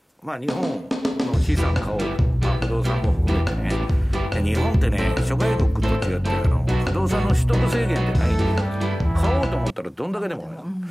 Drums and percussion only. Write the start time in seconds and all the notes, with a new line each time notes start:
0.48 snare
0.63 snare
0.91 snare
1.05 snare
1.20 snare
1.34 kick, crash
1.58 closed hi-hat
1.76 cross-stick
2.00 closed hi-hat
2.19 kick
2.43 closed hi-hat
2.62 cross-stick
2.85 closed hi-hat
3.04 kick
3.28 closed hi-hat
3.47 cross-stick
3.70 closed hi-hat
3.90 kick
4.13 closed hi-hat
4.32 cross-stick
4.55 closed hi-hat
4.74 kick
4.98 closed hi-hat
5.17 cross-stick
5.40 closed hi-hat
5.60 kick
5.83 closed hi-hat
6.02 cross-stick
6.26 closed hi-hat
6.45 kick
6.69 closed hi-hat
6.87 cross-stick
7.11 closed hi-hat
7.30 kick
7.53 closed hi-hat
7.73 cross-stick
7.96 closed hi-hat
8.15 kick, crash
8.39 closed hi-hat
8.58 cross-stick
8.81 closed hi-hat
9.00 kick
9.24 closed hi-hat
9.43 cross-stick
9.66 closed hi-hat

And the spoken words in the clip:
まあ、日本の資産買おうと、まあ、不動産も含めてね、で日本ってね、諸外国と違って、あの不動産の取得制限ってないんで、買おうと思ったらどんだけでも、ね、